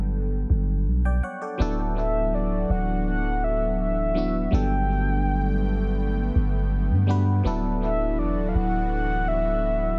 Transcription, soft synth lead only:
0, 0, Header, 1, 2, 480
1, 0, Start_track
1, 0, Key_signature, 2, "major"
1, 0, Tempo, 731707
1, 1044, Time_signature, 4, 2, 24, 8
1, 6550, End_track
2, 0, Start_track
2, 0, Title_t, "Soft synth lead"
2, 0, Program_c, 0, 80
2, 1294, Note_on_c, 0, 76, 89
2, 1538, Note_on_c, 0, 74, 88
2, 1548, Note_off_c, 0, 76, 0
2, 1777, Note_on_c, 0, 78, 102
2, 1786, Note_off_c, 0, 74, 0
2, 2011, Note_off_c, 0, 78, 0
2, 2016, Note_on_c, 0, 78, 103
2, 2256, Note_on_c, 0, 76, 97
2, 2266, Note_off_c, 0, 78, 0
2, 2490, Note_off_c, 0, 76, 0
2, 2494, Note_on_c, 0, 76, 104
2, 2974, Note_on_c, 0, 79, 117
2, 2984, Note_off_c, 0, 76, 0
2, 3929, Note_off_c, 0, 79, 0
2, 5130, Note_on_c, 0, 76, 85
2, 5370, Note_on_c, 0, 74, 92
2, 5380, Note_off_c, 0, 76, 0
2, 5566, Note_on_c, 0, 77, 67
2, 5576, Note_off_c, 0, 74, 0
2, 5609, Note_on_c, 0, 78, 100
2, 5619, Note_off_c, 0, 77, 0
2, 5843, Note_off_c, 0, 78, 0
2, 5847, Note_on_c, 0, 78, 106
2, 6088, Note_on_c, 0, 76, 108
2, 6098, Note_off_c, 0, 78, 0
2, 6550, Note_off_c, 0, 76, 0
2, 6550, End_track
0, 0, End_of_file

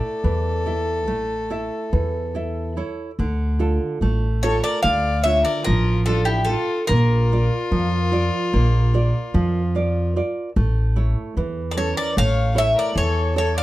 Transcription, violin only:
0, 0, Header, 1, 2, 480
1, 0, Start_track
1, 0, Key_signature, -1, "minor"
1, 0, Tempo, 837989
1, 1825, Time_signature, 9, 3, 24, 8
1, 2303, Tempo, 824176
1, 4223, Tempo, 811908
1, 6143, Tempo, 797872
1, 7984, End_track
2, 0, Start_track
2, 0, Title_t, "Violin"
2, 0, Program_c, 0, 40
2, 0, Note_on_c, 0, 69, 80
2, 1563, Note_off_c, 0, 69, 0
2, 2542, Note_on_c, 0, 69, 81
2, 2654, Note_off_c, 0, 69, 0
2, 2660, Note_on_c, 0, 70, 76
2, 2774, Note_off_c, 0, 70, 0
2, 2789, Note_on_c, 0, 74, 91
2, 3010, Note_off_c, 0, 74, 0
2, 3020, Note_on_c, 0, 73, 80
2, 3134, Note_off_c, 0, 73, 0
2, 3137, Note_on_c, 0, 70, 79
2, 3252, Note_off_c, 0, 70, 0
2, 3259, Note_on_c, 0, 65, 77
2, 3485, Note_off_c, 0, 65, 0
2, 3492, Note_on_c, 0, 65, 81
2, 3609, Note_off_c, 0, 65, 0
2, 3619, Note_on_c, 0, 64, 73
2, 3730, Note_off_c, 0, 64, 0
2, 3734, Note_on_c, 0, 65, 75
2, 3960, Note_off_c, 0, 65, 0
2, 3976, Note_on_c, 0, 65, 87
2, 5875, Note_off_c, 0, 65, 0
2, 6831, Note_on_c, 0, 70, 52
2, 6857, Note_off_c, 0, 70, 0
2, 6861, Note_on_c, 0, 69, 73
2, 6974, Note_off_c, 0, 69, 0
2, 6988, Note_on_c, 0, 70, 77
2, 7098, Note_off_c, 0, 70, 0
2, 7104, Note_on_c, 0, 73, 99
2, 7327, Note_off_c, 0, 73, 0
2, 7347, Note_on_c, 0, 73, 81
2, 7457, Note_off_c, 0, 73, 0
2, 7468, Note_on_c, 0, 70, 76
2, 7577, Note_off_c, 0, 70, 0
2, 7589, Note_on_c, 0, 69, 77
2, 7809, Note_off_c, 0, 69, 0
2, 7830, Note_on_c, 0, 69, 83
2, 7938, Note_off_c, 0, 69, 0
2, 7955, Note_on_c, 0, 74, 87
2, 7984, Note_off_c, 0, 74, 0
2, 7984, End_track
0, 0, End_of_file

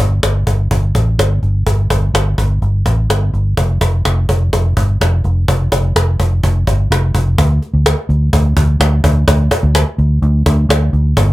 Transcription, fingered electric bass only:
0, 0, Header, 1, 2, 480
1, 0, Start_track
1, 0, Tempo, 475436
1, 1683, Time_signature, 4, 2, 24, 8
1, 11437, End_track
2, 0, Start_track
2, 0, Title_t, "Fingered electric bass"
2, 0, Program_c, 0, 33
2, 0, Note_on_c, 0, 31, 88
2, 188, Note_off_c, 0, 31, 0
2, 232, Note_on_c, 0, 31, 88
2, 431, Note_off_c, 0, 31, 0
2, 473, Note_on_c, 0, 31, 85
2, 673, Note_off_c, 0, 31, 0
2, 717, Note_on_c, 0, 31, 82
2, 916, Note_off_c, 0, 31, 0
2, 958, Note_on_c, 0, 33, 78
2, 1156, Note_off_c, 0, 33, 0
2, 1195, Note_on_c, 0, 31, 89
2, 1395, Note_off_c, 0, 31, 0
2, 1437, Note_on_c, 0, 31, 80
2, 1637, Note_off_c, 0, 31, 0
2, 1681, Note_on_c, 0, 31, 93
2, 1880, Note_off_c, 0, 31, 0
2, 1920, Note_on_c, 0, 31, 85
2, 2120, Note_off_c, 0, 31, 0
2, 2155, Note_on_c, 0, 31, 87
2, 2357, Note_off_c, 0, 31, 0
2, 2403, Note_on_c, 0, 31, 87
2, 2602, Note_off_c, 0, 31, 0
2, 2643, Note_on_c, 0, 31, 92
2, 2843, Note_off_c, 0, 31, 0
2, 2883, Note_on_c, 0, 33, 81
2, 3083, Note_off_c, 0, 33, 0
2, 3123, Note_on_c, 0, 31, 95
2, 3324, Note_off_c, 0, 31, 0
2, 3364, Note_on_c, 0, 31, 90
2, 3564, Note_off_c, 0, 31, 0
2, 3608, Note_on_c, 0, 29, 100
2, 3807, Note_off_c, 0, 29, 0
2, 3847, Note_on_c, 0, 29, 92
2, 4047, Note_off_c, 0, 29, 0
2, 4088, Note_on_c, 0, 29, 96
2, 4287, Note_off_c, 0, 29, 0
2, 4329, Note_on_c, 0, 29, 100
2, 4528, Note_off_c, 0, 29, 0
2, 4570, Note_on_c, 0, 29, 93
2, 4769, Note_off_c, 0, 29, 0
2, 4814, Note_on_c, 0, 31, 94
2, 5012, Note_off_c, 0, 31, 0
2, 5053, Note_on_c, 0, 29, 100
2, 5251, Note_off_c, 0, 29, 0
2, 5293, Note_on_c, 0, 29, 89
2, 5492, Note_off_c, 0, 29, 0
2, 5535, Note_on_c, 0, 29, 99
2, 5733, Note_off_c, 0, 29, 0
2, 5771, Note_on_c, 0, 29, 87
2, 5970, Note_off_c, 0, 29, 0
2, 6011, Note_on_c, 0, 29, 83
2, 6210, Note_off_c, 0, 29, 0
2, 6254, Note_on_c, 0, 29, 88
2, 6452, Note_off_c, 0, 29, 0
2, 6497, Note_on_c, 0, 29, 87
2, 6693, Note_off_c, 0, 29, 0
2, 6736, Note_on_c, 0, 31, 89
2, 6933, Note_off_c, 0, 31, 0
2, 6970, Note_on_c, 0, 29, 101
2, 7169, Note_off_c, 0, 29, 0
2, 7213, Note_on_c, 0, 29, 88
2, 7410, Note_off_c, 0, 29, 0
2, 7456, Note_on_c, 0, 38, 122
2, 7652, Note_off_c, 0, 38, 0
2, 7809, Note_on_c, 0, 38, 88
2, 8007, Note_off_c, 0, 38, 0
2, 8167, Note_on_c, 0, 38, 95
2, 8365, Note_off_c, 0, 38, 0
2, 8411, Note_on_c, 0, 38, 94
2, 8607, Note_off_c, 0, 38, 0
2, 8649, Note_on_c, 0, 38, 102
2, 8845, Note_off_c, 0, 38, 0
2, 8882, Note_on_c, 0, 38, 105
2, 9081, Note_off_c, 0, 38, 0
2, 9125, Note_on_c, 0, 38, 95
2, 9322, Note_off_c, 0, 38, 0
2, 9365, Note_on_c, 0, 38, 108
2, 9562, Note_off_c, 0, 38, 0
2, 9722, Note_on_c, 0, 38, 106
2, 9919, Note_off_c, 0, 38, 0
2, 10079, Note_on_c, 0, 38, 95
2, 10276, Note_off_c, 0, 38, 0
2, 10320, Note_on_c, 0, 38, 109
2, 10516, Note_off_c, 0, 38, 0
2, 10562, Note_on_c, 0, 38, 109
2, 10757, Note_off_c, 0, 38, 0
2, 10792, Note_on_c, 0, 38, 112
2, 10990, Note_off_c, 0, 38, 0
2, 11035, Note_on_c, 0, 38, 93
2, 11231, Note_off_c, 0, 38, 0
2, 11275, Note_on_c, 0, 31, 112
2, 11437, Note_off_c, 0, 31, 0
2, 11437, End_track
0, 0, End_of_file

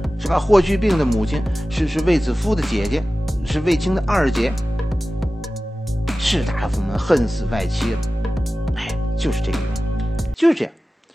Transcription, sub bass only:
0, 0, Header, 1, 2, 480
1, 0, Start_track
1, 0, Tempo, 431655
1, 49, Time_signature, 4, 2, 24, 8
1, 11498, End_track
2, 0, Start_track
2, 0, Title_t, "Sub bass"
2, 0, Program_c, 0, 38
2, 48, Note_on_c, 0, 33, 96
2, 752, Note_off_c, 0, 33, 0
2, 768, Note_on_c, 0, 33, 98
2, 2192, Note_off_c, 0, 33, 0
2, 2208, Note_on_c, 0, 33, 100
2, 3152, Note_off_c, 0, 33, 0
2, 3169, Note_on_c, 0, 33, 93
2, 3872, Note_off_c, 0, 33, 0
2, 3891, Note_on_c, 0, 33, 100
2, 4391, Note_off_c, 0, 33, 0
2, 4391, Note_on_c, 0, 32, 100
2, 4593, Note_off_c, 0, 32, 0
2, 4610, Note_on_c, 0, 33, 99
2, 6033, Note_off_c, 0, 33, 0
2, 6530, Note_on_c, 0, 33, 96
2, 7713, Note_off_c, 0, 33, 0
2, 7729, Note_on_c, 0, 33, 99
2, 8432, Note_off_c, 0, 33, 0
2, 8448, Note_on_c, 0, 33, 99
2, 9872, Note_off_c, 0, 33, 0
2, 9887, Note_on_c, 0, 33, 103
2, 10832, Note_off_c, 0, 33, 0
2, 10849, Note_on_c, 0, 33, 96
2, 11498, Note_off_c, 0, 33, 0
2, 11498, End_track
0, 0, End_of_file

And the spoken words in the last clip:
是吧？霍去病的母亲是是卫子夫的姐姐，是卫青的二姐。士大夫们恨死外戚了，哎，就是这个原因，就是这样。